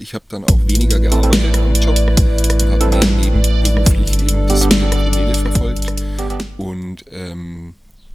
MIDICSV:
0, 0, Header, 1, 6, 480
1, 0, Start_track
1, 0, Tempo, 422535
1, 549, Time_signature, 4, 2, 24, 8
1, 9182, End_track
2, 0, Start_track
2, 0, Title_t, "Synth texture"
2, 0, Program_c, 0, 99
2, 546, Note_on_c, 0, 74, 81
2, 8237, Note_off_c, 0, 74, 0
2, 9182, End_track
3, 0, Start_track
3, 0, Title_t, "Analog synth pad"
3, 0, Program_c, 1, 89
3, 547, Note_on_c, 1, 64, 74
3, 548, Note_on_c, 1, 71, 91
3, 549, Note_on_c, 1, 57, 78
3, 4350, Note_off_c, 1, 57, 0
3, 4350, Note_off_c, 1, 64, 0
3, 4350, Note_off_c, 1, 71, 0
3, 4386, Note_on_c, 1, 55, 78
3, 4386, Note_on_c, 1, 62, 76
3, 4386, Note_on_c, 1, 69, 88
3, 8189, Note_off_c, 1, 55, 0
3, 8189, Note_off_c, 1, 62, 0
3, 8189, Note_off_c, 1, 69, 0
3, 9182, End_track
4, 0, Start_track
4, 0, Title_t, "Tine electric piano"
4, 0, Program_c, 2, 4
4, 1268, Note_on_c, 2, 60, 76
4, 1268, Note_on_c, 2, 64, 73
4, 1268, Note_on_c, 2, 69, 88
4, 1351, Note_off_c, 2, 60, 0
4, 1351, Note_off_c, 2, 64, 0
4, 1351, Note_off_c, 2, 69, 0
4, 1399, Note_on_c, 2, 60, 78
4, 1399, Note_on_c, 2, 64, 69
4, 1399, Note_on_c, 2, 69, 82
4, 1468, Note_off_c, 2, 64, 0
4, 1469, Note_off_c, 2, 60, 0
4, 1469, Note_off_c, 2, 69, 0
4, 3187, Note_on_c, 2, 60, 91
4, 3187, Note_on_c, 2, 64, 83
4, 3187, Note_on_c, 2, 69, 99
4, 3271, Note_off_c, 2, 60, 0
4, 3271, Note_off_c, 2, 64, 0
4, 3271, Note_off_c, 2, 69, 0
4, 3318, Note_on_c, 2, 60, 82
4, 3318, Note_on_c, 2, 64, 76
4, 3319, Note_on_c, 2, 69, 91
4, 3430, Note_off_c, 2, 60, 0
4, 3430, Note_off_c, 2, 64, 0
4, 3430, Note_off_c, 2, 69, 0
4, 5108, Note_on_c, 2, 59, 77
4, 5108, Note_on_c, 2, 62, 72
4, 5108, Note_on_c, 2, 67, 89
4, 5191, Note_off_c, 2, 59, 0
4, 5191, Note_off_c, 2, 62, 0
4, 5191, Note_off_c, 2, 67, 0
4, 5238, Note_on_c, 2, 59, 77
4, 5238, Note_on_c, 2, 62, 72
4, 5239, Note_on_c, 2, 67, 82
4, 5308, Note_off_c, 2, 59, 0
4, 5308, Note_off_c, 2, 62, 0
4, 5308, Note_off_c, 2, 67, 0
4, 7027, Note_on_c, 2, 59, 93
4, 7027, Note_on_c, 2, 62, 82
4, 7027, Note_on_c, 2, 67, 96
4, 7111, Note_off_c, 2, 59, 0
4, 7111, Note_off_c, 2, 62, 0
4, 7111, Note_off_c, 2, 67, 0
4, 7157, Note_on_c, 2, 62, 76
4, 7158, Note_on_c, 2, 59, 83
4, 7158, Note_on_c, 2, 67, 94
4, 7269, Note_off_c, 2, 62, 0
4, 7270, Note_off_c, 2, 59, 0
4, 7270, Note_off_c, 2, 67, 0
4, 9182, End_track
5, 0, Start_track
5, 0, Title_t, "Sub bass"
5, 0, Program_c, 3, 38
5, 548, Note_on_c, 3, 33, 102
5, 2454, Note_off_c, 3, 33, 0
5, 2469, Note_on_c, 3, 33, 98
5, 3783, Note_off_c, 3, 33, 0
5, 3799, Note_on_c, 3, 33, 103
5, 4375, Note_off_c, 3, 33, 0
5, 4388, Note_on_c, 3, 31, 101
5, 6294, Note_off_c, 3, 31, 0
5, 6307, Note_on_c, 3, 31, 102
5, 7622, Note_off_c, 3, 31, 0
5, 7746, Note_on_c, 3, 40, 106
5, 7970, Note_off_c, 3, 40, 0
5, 9182, End_track
6, 0, Start_track
6, 0, Title_t, "Drums"
6, 548, Note_on_c, 9, 36, 118
6, 548, Note_on_c, 9, 42, 85
6, 661, Note_off_c, 9, 36, 0
6, 662, Note_off_c, 9, 42, 0
6, 788, Note_on_c, 9, 42, 51
6, 853, Note_off_c, 9, 42, 0
6, 853, Note_on_c, 9, 42, 70
6, 919, Note_off_c, 9, 42, 0
6, 919, Note_on_c, 9, 42, 38
6, 1028, Note_off_c, 9, 42, 0
6, 1028, Note_on_c, 9, 42, 86
6, 1142, Note_off_c, 9, 42, 0
6, 1269, Note_on_c, 9, 42, 57
6, 1383, Note_off_c, 9, 42, 0
6, 1400, Note_on_c, 9, 42, 39
6, 1508, Note_off_c, 9, 42, 0
6, 1508, Note_on_c, 9, 38, 124
6, 1508, Note_on_c, 9, 42, 84
6, 1622, Note_off_c, 9, 38, 0
6, 1622, Note_off_c, 9, 42, 0
6, 1749, Note_on_c, 9, 37, 58
6, 1749, Note_on_c, 9, 42, 54
6, 1863, Note_off_c, 9, 37, 0
6, 1863, Note_off_c, 9, 42, 0
6, 1989, Note_on_c, 9, 42, 81
6, 2102, Note_off_c, 9, 42, 0
6, 2229, Note_on_c, 9, 46, 91
6, 2342, Note_off_c, 9, 46, 0
6, 2360, Note_on_c, 9, 37, 52
6, 2468, Note_on_c, 9, 36, 123
6, 2468, Note_on_c, 9, 42, 87
6, 2473, Note_off_c, 9, 37, 0
6, 2581, Note_off_c, 9, 42, 0
6, 2582, Note_off_c, 9, 36, 0
6, 2708, Note_on_c, 9, 42, 53
6, 2772, Note_off_c, 9, 42, 0
6, 2772, Note_on_c, 9, 42, 70
6, 2838, Note_off_c, 9, 42, 0
6, 2838, Note_on_c, 9, 37, 60
6, 2838, Note_on_c, 9, 42, 38
6, 2948, Note_off_c, 9, 42, 0
6, 2948, Note_on_c, 9, 42, 84
6, 2952, Note_off_c, 9, 37, 0
6, 3062, Note_off_c, 9, 42, 0
6, 3189, Note_on_c, 9, 42, 56
6, 3302, Note_off_c, 9, 42, 0
6, 3318, Note_on_c, 9, 42, 39
6, 3428, Note_off_c, 9, 42, 0
6, 3428, Note_on_c, 9, 38, 125
6, 3428, Note_on_c, 9, 42, 85
6, 3542, Note_off_c, 9, 38, 0
6, 3542, Note_off_c, 9, 42, 0
6, 3668, Note_on_c, 9, 42, 54
6, 3782, Note_off_c, 9, 42, 0
6, 3908, Note_on_c, 9, 42, 80
6, 4022, Note_off_c, 9, 42, 0
6, 4148, Note_on_c, 9, 46, 88
6, 4262, Note_off_c, 9, 46, 0
6, 4280, Note_on_c, 9, 37, 52
6, 4388, Note_on_c, 9, 36, 127
6, 4388, Note_on_c, 9, 42, 85
6, 4393, Note_off_c, 9, 37, 0
6, 4502, Note_off_c, 9, 36, 0
6, 4502, Note_off_c, 9, 42, 0
6, 4628, Note_on_c, 9, 42, 54
6, 4693, Note_off_c, 9, 42, 0
6, 4693, Note_on_c, 9, 42, 69
6, 4759, Note_off_c, 9, 42, 0
6, 4759, Note_on_c, 9, 42, 39
6, 4868, Note_off_c, 9, 42, 0
6, 4868, Note_on_c, 9, 42, 83
6, 4982, Note_off_c, 9, 42, 0
6, 5109, Note_on_c, 9, 42, 55
6, 5222, Note_off_c, 9, 42, 0
6, 5240, Note_on_c, 9, 42, 38
6, 5348, Note_off_c, 9, 42, 0
6, 5348, Note_on_c, 9, 38, 127
6, 5348, Note_on_c, 9, 42, 85
6, 5462, Note_off_c, 9, 38, 0
6, 5462, Note_off_c, 9, 42, 0
6, 5589, Note_on_c, 9, 37, 60
6, 5589, Note_on_c, 9, 42, 53
6, 5702, Note_off_c, 9, 37, 0
6, 5702, Note_off_c, 9, 42, 0
6, 5828, Note_on_c, 9, 42, 76
6, 5942, Note_off_c, 9, 42, 0
6, 6068, Note_on_c, 9, 46, 90
6, 6181, Note_off_c, 9, 46, 0
6, 6198, Note_on_c, 9, 37, 53
6, 6307, Note_on_c, 9, 36, 124
6, 6308, Note_on_c, 9, 42, 81
6, 6312, Note_off_c, 9, 37, 0
6, 6421, Note_off_c, 9, 36, 0
6, 6421, Note_off_c, 9, 42, 0
6, 6548, Note_on_c, 9, 42, 51
6, 6614, Note_off_c, 9, 42, 0
6, 6614, Note_on_c, 9, 42, 67
6, 6679, Note_off_c, 9, 42, 0
6, 6679, Note_on_c, 9, 37, 63
6, 6679, Note_on_c, 9, 42, 37
6, 6787, Note_off_c, 9, 42, 0
6, 6787, Note_on_c, 9, 42, 80
6, 6792, Note_off_c, 9, 37, 0
6, 6901, Note_off_c, 9, 42, 0
6, 7027, Note_on_c, 9, 42, 55
6, 7140, Note_off_c, 9, 42, 0
6, 7158, Note_on_c, 9, 42, 38
6, 7268, Note_off_c, 9, 42, 0
6, 7268, Note_on_c, 9, 38, 124
6, 7268, Note_on_c, 9, 42, 78
6, 7381, Note_off_c, 9, 38, 0
6, 7381, Note_off_c, 9, 42, 0
6, 7507, Note_on_c, 9, 42, 54
6, 7621, Note_off_c, 9, 42, 0
6, 7747, Note_on_c, 9, 42, 78
6, 7861, Note_off_c, 9, 42, 0
6, 7987, Note_on_c, 9, 46, 92
6, 8100, Note_off_c, 9, 46, 0
6, 8118, Note_on_c, 9, 37, 56
6, 8231, Note_off_c, 9, 37, 0
6, 9182, End_track
0, 0, End_of_file